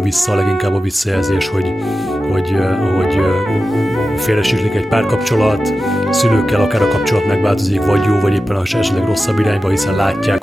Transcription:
0.15 F#4
1.11 D2 A3 F#4 B4
1.35 A3 F#4 A4
1.59 A1 A3 F#4
1.82 A3 F#4 G4
2.05 D2 A3 F#4
2.21 A4
2.29 A3 F#4 A4
2.52 A1 A3 F#4 G4
2.75 A3 F#4
2.81 F#4
2.97 A3 F#4
3.01 D2 A4
3.16 C#5 D5
3.22 A3 F#4
3.27 B4
3.44 A1 A3 F#4 A4
3.60 G4
3.70 A3 F#4 A4
3.94 D2 A3 F#4 B4
4.08 A4
4.16 A3 F#4 B4
4.40 B1 A3 F#4 A4
4.64 A1 A3 F#4
4.88 G1 B3 G4 A4
5.01 C#5
5.10 B3 G4 B4
5.34 D2 B3 G4 A4
5.50 G4
5.58 B3 G4 A4
5.80 G1 B3 G4 B4
6.05 B3 G4 C#5
6.28 D2 B3 G4 B4
6.54 B3 G4 D5
6.77 D2 A3 F#4 B4
7.01 A3 F#4 A4
7.25 A1 A3 F#4
7.47 A3 F#4
7.73 D2 A3 F#4
7.97 A3 F#4
8.20 B1 A3 F#4
8.44 A3 F#4
8.69 A1 E4
8.86 F#4
8.92 A3 C#4
8.99 E4
9.16 E2 G#4
9.39 A3 C#4
9.45 F#4
9.57 G#4
9.64 D2
9.70 A4
9.79 B4
9.87 F#3 D4
10.02 C#5
10.11 A1 D5
10.33 F#3

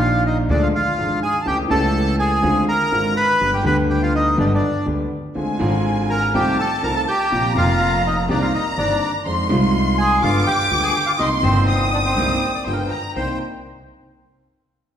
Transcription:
Already playing: A#1 A#2 D#3 A#3 D4 F4 G4 F5
0.26 D#4 D#5
0.49 D2 D3 F3 G#3 D4 G#4 D5
0.63 F4 F5
0.75 F4 F5
0.98 G#1 G#2 F3 G#3 D4 G#4
1.23 G#4 G#5
1.41 A5
1.45 C#2 C#3 E3 A3 C#4 G4 G5
1.68 C#2 C#3 E3 A3 C#4 A4 A5
1.72 G4
2.19 G#4 G#5
2.42 D2 D3 G#3 C4 F4
2.69 A#4 A#5
2.91 G#1 G#2 D3 G#3 C4 F4
3.17 B4 B5
3.41 G1 G2 D3 G3 B3 G4
3.54 G4 G5
3.63 D2 D3 G3 B3 G4 B4 B5
3.90 G4 G5
4.02 F4 F5
4.15 D#4 D#5
4.37 G1 G2 D3 G3 B3 D4 G4 D5
4.46 D#5
4.54 D4 D5
4.86 D2 D3 G3 B3 G4
5.35 D2 D3 G#3 C4 F4 G#5
5.57 G#1 G#2 D3 G#3 C4 F4
6.10 A#4 A#5
6.34 C2 C3 D#3 A3 C4 F4 G4 G5 A5
6.59 A4 A5
6.82 C2 C3 D#3 A3 C4 F4 A#4 A#5
6.96 A4 A5
7.08 G4 G5
7.31 A#1 A#2 C3 F3 A#3 F4 A#5
7.55 F1 F2 C3 F3 A#3 F4 F5
8.07 D#4 D#5
8.29 C2 C3 D#3 A#3 C4 D4 G4 D5 A#5
8.42 F4 F5
8.54 D#4 D#5
8.77 G1 G2 D#3 A#3 C4 D4 G4 D5
9.25 F2 D#3 F3 G#3 C4 F4 C6
9.47 C2 C3 D#3 G#3 C4
9.52 F4
9.98 G#4 G#5
10.22 G1 G2 D3 G3 B3 F4 F5 D6
10.46 G4 G5
10.71 D2 D3 G3 B3 F4
10.83 G#4 G#5
10.94 G4 G5
11.06 F4 F5
11.18 C2 C3 G3 A#3 D#4 D#5 C6
11.41 G1 G2 C3 G3 A#3 C4 C5
11.46 D#4
11.68 D#6
11.93 D4 D5
12.05 C4 C5
12.17 C2 C3 G3 A#3 D#4
12.55 D5
12.63 G1 G2 D3 G3 B3 C5 G5
12.68 F4
12.73 A#4
12.82 C5
12.91 A#5
13.16 C2 A#3 C4 D#4 C5 G5

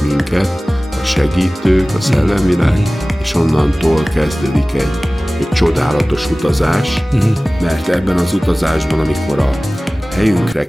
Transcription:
Already playing: G#3 C4 D#4 G4 A#4 G5 D#6
0.10 C4, closed hi-hat, cabasa
0.20 C2, finger snap, kick, cabasa
0.34 C4, closed hi-hat
0.44 F2, open hi-hat, cabasa
0.59 closed hi-hat, cabasa
0.68 A#3, kick, cabasa
0.83 closed hi-hat, cabasa
0.92 C2 C4, open hi-hat, cabasa
1.07 closed hi-hat, cabasa
1.16 D#2 G#3 C4 D#4 G4 A#4, finger snap, kick, cabasa
1.31 F2, closed hi-hat
1.41 F2, open hi-hat, cabasa
1.55 closed hi-hat, cabasa
1.64 A#1 C#3 F3 G#3 C4 C#4 D#4 D#5 G#5 C#6, kick, cabasa
1.79 finger snap, closed hi-hat, cabasa
1.89 G#2, open hi-hat, cabasa
2.04 C#4, closed hi-hat, cabasa
2.13 F2, finger snap, kick, cabasa
2.28 A#3, closed hi-hat, cabasa
2.37 A#1, open hi-hat, cabasa
2.52 closed hi-hat, cabasa
2.62 A#2 G#3, kick, cabasa
2.76 open hi-hat, cabasa
2.86 G3, open hi-hat, cabasa
3.00 A#1, closed hi-hat, cabasa
3.10 finger snap, kick, cabasa
3.25 closed hi-hat
3.34 A#2, open hi-hat, cabasa
3.49 A#2, closed hi-hat, cabasa
3.57 D#2 F#3 A#3 C#4 F4 G#4 F5 C#6, kick, cabasa
3.73 closed hi-hat, cabasa
3.83 C#2, open hi-hat, cabasa
3.97 A#3, closed hi-hat, cabasa
4.07 A#1, finger snap, kick, cabasa
4.22 A#3, closed hi-hat
4.31 D#2, open hi-hat, cabasa
4.46 closed hi-hat, cabasa
4.55 G#3, kick, cabasa
4.70 closed hi-hat, cabasa
4.79 A#1 A#3, open hi-hat, cabasa
4.94 closed hi-hat, cabasa
5.03 C#2 F#3 A#3 C#4 F4 G#4, finger snap, kick, cabasa
5.18 D#2, closed hi-hat
5.28 D#2, open hi-hat, cabasa
5.42 closed hi-hat, cabasa
5.51 C#2 E3 B3 D#4 F#4 B4 D#6, kick, cabasa
5.66 finger snap, closed hi-hat, cabasa
5.76 B2, open hi-hat, cabasa
5.91 B3, closed hi-hat, cabasa
6.00 G#2, finger snap, kick, cabasa
6.15 B3, closed hi-hat
6.25 C#2, open hi-hat, cabasa
6.39 closed hi-hat, cabasa
6.49 C#3 A#3, kick, cabasa
6.63 open hi-hat, cabasa
6.73 B3, open hi-hat, cabasa
6.88 C#2, closed hi-hat, cabasa
6.97 finger snap, kick, cabasa
7.12 closed hi-hat
7.21 C#3, open hi-hat, cabasa
7.36 C#3, closed hi-hat, cabasa
7.45 F2 G#3 C4 D#4 G4 A#4 G5, kick, cabasa
7.60 closed hi-hat, cabasa
7.70 D#2, open hi-hat, cabasa
7.84 D#4, closed hi-hat, cabasa
7.94 C2, finger snap, kick, cabasa
8.09 D#4, closed hi-hat
8.18 F2, open hi-hat, cabasa
8.33 closed hi-hat, cabasa
8.42 D4, kick, cabasa
8.57 closed hi-hat, cabasa
8.67 C2 D#4, open hi-hat, cabasa
8.81 closed hi-hat, cabasa
8.90 D#2 G#3 G4 A#4, finger snap, kick, cabasa
9.05 F2, closed hi-hat
9.15 F2, open hi-hat, cabasa
9.30 closed hi-hat, cabasa
9.38 A#1 C#3 F3 G#3 C4 C#4 D#4 D#5 G#5 C#6, kick, cabasa
9.54 finger snap, closed hi-hat, cabasa
9.63 G#2, open hi-hat, cabasa
9.78 C#4, closed hi-hat, cabasa
9.87 F2, finger snap, kick, cabasa
10.02 C4, closed hi-hat, cabasa
10.12 A#1, open hi-hat, cabasa
10.26 closed hi-hat, cabasa
10.36 A#2 A#3, cabasa

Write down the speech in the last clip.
minket a segítők, a szellemvilág, uh-huh. és onnantól kezdődik egy, egy csodálatos utazás, uh-huh. mert ebben az utazásban, amikor a helyünkre